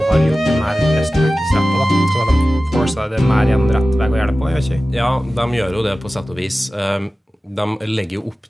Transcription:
0.00 violin C#5
0.11 upright bass D#2, steel-string acoustic guitar D#3 A#3 C#4 G4 A#4
0.33 violin D#5
0.45 steel-string acoustic guitar D#3 A#3 C#4 G4 A#4
0.68 violin D#5
0.79 upright bass D#2, steel-string acoustic guitar D#3 A#3 C#4 G4 A#4
1.14 upright bass F2, steel-string acoustic guitar D#3 A#3 C#4 G4 A#4, violin G5
1.37 violin A#5
1.50 upright bass G2, steel-string acoustic guitar C3 F3 C4 D4 G4, violin C6
1.89 steel-string acoustic guitar C3 F3 C4 D4 G4
2.28 upright bass D2, steel-string acoustic guitar C3 F3 C4 D4 G4
2.72 steel-string acoustic guitar C3 F3 C4 D4 G4
3.17 upright bass C2, steel-string acoustic guitar C3 G3 B3 E4 G4

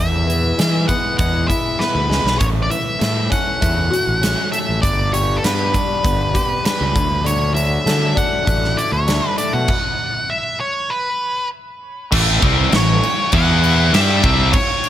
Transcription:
Already playing: fingered electric bass E2, steel-string acoustic guitar E2 E4, lead electric guitar E5
0.27 steel-string acoustic guitar E3, closed hi-hat
0.58 fingered electric bass E3, steel-string acoustic guitar G#3, snare, closed hi-hat
0.88 steel-string acoustic guitar B3, lead electric guitar F#5, kick, closed hi-hat
1.18 fingered electric bass E2, steel-string acoustic guitar G#3, lead electric guitar F#5, kick, closed hi-hat
1.48 steel-string acoustic guitar E4, lead electric guitar E5, kick, closed hi-hat
1.79 steel-string acoustic guitar B3, lead electric guitar B4, snare
1.95 fingered electric bass D2
2.09 fingered electric bass C#2, steel-string acoustic guitar G#3, snare
2.24 fingered electric bass B1, snare
2.39 fingered electric bass A1, steel-string acoustic guitar A2, lead electric guitar C#5, kick, closed hi-hat
2.63 lead electric guitar D5
2.70 steel-string acoustic guitar E3, lead electric guitar E5, closed hi-hat
3.00 fingered electric bass A2, steel-string acoustic guitar A3, snare, closed hi-hat
3.30 steel-string acoustic guitar C#4, lead electric guitar F#5, kick, closed hi-hat
3.61 fingered electric bass E2, steel-string acoustic guitar A3, kick, closed hi-hat
3.90 steel-string acoustic guitar F#4, closed hi-hat
4.07 fingered electric bass A1
4.21 steel-string acoustic guitar C#4, snare, closed hi-hat
4.52 steel-string acoustic guitar A3, lead electric guitar E5, closed hi-hat
4.69 fingered electric bass A1
4.82 fingered electric bass G1, steel-string acoustic guitar G2, lead electric guitar D5, kick, closed hi-hat
5.13 steel-string acoustic guitar G3, lead electric guitar C#5, closed hi-hat
5.37 lead electric guitar A4
5.43 fingered electric bass G2, steel-string acoustic guitar B3, lead electric guitar B4, snare, closed hi-hat
5.73 steel-string acoustic guitar D4, kick, closed hi-hat
6.03 fingered electric bass G1, steel-string acoustic guitar B3, kick, closed hi-hat
6.34 steel-string acoustic guitar G4, kick, closed hi-hat
6.64 steel-string acoustic guitar D4, lead electric guitar B4, snare, closed hi-hat
6.81 fingered electric bass C#2
6.94 fingered electric bass D2, steel-string acoustic guitar D3, kick, closed hi-hat
7.24 steel-string acoustic guitar D3, lead electric guitar C#5, closed hi-hat
7.54 steel-string acoustic guitar F#3, lead electric guitar E5, closed hi-hat
7.86 fingered electric bass D3, steel-string acoustic guitar A3, snare, closed hi-hat
8.15 steel-string acoustic guitar D4, lead electric guitar F#5, kick, closed hi-hat
8.46 fingered electric bass A1, steel-string acoustic guitar A3, kick, closed hi-hat
8.64 snare
8.77 steel-string acoustic guitar E4, lead electric guitar D5, closed hi-hat
8.92 fingered electric bass D2, lead electric guitar C#5
9.07 steel-string acoustic guitar D4, snare, closed hi-hat
9.38 steel-string acoustic guitar A3, lead electric guitar D5, closed hi-hat
9.53 fingered electric bass B2, lead electric guitar F#5
9.68 kick, crash
10.30 lead electric guitar E5
10.60 lead electric guitar C#5
10.90 lead electric guitar B4
12.12 fingered electric bass A1, distorted electric guitar A2 E3 A3, kick, crash
12.43 fingered electric bass C2, distorted electric guitar C3 G3 C4, kick, crash
12.72 fingered electric bass A1, distorted electric guitar A2 E3, lead electric guitar C#5, snare, crash
13.03 crash
13.32 fingered electric bass E2, distorted electric guitar E3 B3 E4, lead electric guitar F#5, kick, crash
13.64 crash
13.93 fingered electric bass G2, distorted electric guitar G3 D4 G4, lead electric guitar E5, snare, crash
14.23 fingered electric bass C2, distorted electric guitar C3 G3 C4, kick, crash
14.53 lead electric guitar C#5, kick, crash
14.84 crash

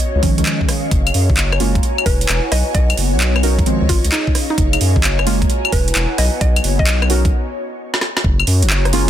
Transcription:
Already playing: analog synth pad C#5 D#5, ambient pad C#5
0.00 analog synth pad C#4, closed hi-hat
0.15 sub bass C#2
0.23 sub bass G#1, synth stab D#3 F3 G#3 C#4, analog synth pad G#4, kick, open hi-hat
0.38 sub bass C#2, synth stab D#3 F3 G#3 C#4, closed hi-hat
0.42 analog synth pad F5, clap, closed hi-hat
0.61 kick
0.69 cross-stick, open hi-hat
0.91 sub bass F#1, analog synth pad F#4, ambient pad C#5, kick, closed hi-hat
1.07 analog synth pad C#5 G#5, closed hi-hat, claves
1.14 sub bass F#2, open hi-hat
1.30 sub bass F#1, kick
1.34 analog synth pad A#5, clap, closed hi-hat
1.52 cross-stick, claves
1.60 synth stab G#3 A#3 C#4 F4, open hi-hat
1.75 kick, closed hi-hat
1.83 analog synth pad E4, closed hi-hat
1.95 analog synth pad B4, claves
2.06 sub bass E1, synth pluck B4, kick, open hi-hat
2.17 analog synth pad F#5
2.21 closed hi-hat
2.29 sub bass E1, clap, closed hi-hat
2.52 sub bass B1, analog synth pad B3, synth pluck D#5, cross-stick, open hi-hat
2.66 analog synth pad F#4
2.75 sub bass B1, synth pluck D#5, kick, closed hi-hat
2.90 closed hi-hat, claves
2.97 sub bass F#1, analog synth pad D#5, open hi-hat
3.05 analog synth pad C#5
3.13 sub bass B1
3.20 clap, closed hi-hat
3.36 cross-stick, claves
3.43 synth stab C#4 D#4 F#4 A#4, open hi-hat
3.59 kick, closed hi-hat
3.66 synth stab D#3 F3 G#3 C4, analog synth pad C#4, closed hi-hat
3.82 sub bass C#2
3.88 sub bass G#1, synth pluck F4, analog synth pad G#4, kick, open hi-hat
4.04 sub bass C#2, closed hi-hat
4.09 synth pluck D#4, analog synth pad F5, clap, closed hi-hat
4.27 kick
4.35 cross-stick, open hi-hat
4.50 synth pluck D#4
4.58 sub bass F#1, analog synth pad F#4, kick, closed hi-hat
4.65 analog synth pad C#5 G#5
4.73 closed hi-hat, claves
4.81 sub bass F#2, open hi-hat
4.96 sub bass F#1, kick
5.01 analog synth pad A#5, clap, closed hi-hat
5.19 cross-stick, claves
5.27 synth stab G#3 A#3 C#4 F4, open hi-hat
5.42 kick, closed hi-hat
5.50 analog synth pad E4, closed hi-hat
5.55 analog synth pad B4
5.65 claves
5.72 sub bass E1, synth pluck B4, analog synth pad F#5, kick, open hi-hat
5.88 closed hi-hat
5.95 sub bass E1, clap, closed hi-hat
6.18 sub bass B1, analog synth pad B3, synth pluck D#5, cross-stick, open hi-hat
6.25 analog synth pad F#4
6.30 analog synth pad C#5
6.41 sub bass B1, synth pluck D#5, kick, closed hi-hat
6.56 closed hi-hat, claves
6.61 sub bass F#1, analog synth pad D#5, open hi-hat
6.79 sub bass B1, synth pluck D#5, kick
6.87 clap, closed hi-hat
7.02 cross-stick, claves
7.10 synth stab C#4 D#4 F#4 A#4, open hi-hat
7.25 kick, closed hi-hat
7.94 snare
8.01 snare
8.17 snare
8.24 sub bass F#1, analog synth pad F#4, ambient pad A#5, kick
8.40 claves
8.45 sub bass F#2, analog synth pad C#5, open hi-hat
8.62 sub bass F#1, closed hi-hat
8.67 analog synth pad G#5 A#5, clap
8.85 cross-stick, closed hi-hat
8.93 synth stab G#3 A#3 C#4 F4, open hi-hat

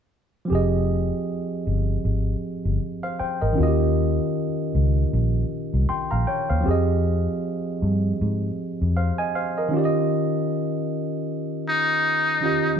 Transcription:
0.45 tine electric piano F3 C4
0.50 fingered electric bass F1, tine electric piano G4 G#4
0.55 tine electric piano D#5
1.67 fingered electric bass G1
2.05 fingered electric bass G#1
2.65 fingered electric bass G1
3.03 tine electric piano C5 F5
3.19 tine electric piano C5 G5, muted fingered electric bass stroke
3.42 fingered electric bass G#1, tine electric piano A#4 D#5
3.53 tine electric piano D#3 C#4
3.58 fingered electric bass D#2, tine electric piano F4 F#4
3.63 tine electric piano G4 D#5
4.75 fingered electric bass C#2
5.13 fingered electric bass A#1
5.74 fingered electric bass C2
5.89 tine electric piano G5 C6, muted fingered electric bass stroke
6.11 fingered electric bass A#1, tine electric piano F5 A#5
6.27 tine electric piano C#5 G5
6.50 fingered electric bass D#2, tine electric piano C5 F5
6.61 tine electric piano F3 C4
6.66 fingered electric bass F2, tine electric piano G4 G#4
6.71 tine electric piano D#5
7.82 fingered electric bass G2
8.21 fingered electric bass G#2
8.82 fingered electric bass F2
8.97 tine electric piano C5 F5
9.18 tine electric piano D#5 G#5
9.35 tine electric piano C5 F5
9.58 tine electric piano A#4 D#5
9.69 tine electric piano D#3 C#4
9.74 tine electric piano F4 G4
9.78 tine electric piano D5
9.85 tine electric piano D#5
11.68 muted trumpet D#4
12.41 tine electric piano D#3 C#4 F4 G4
12.46 tine electric piano D#5

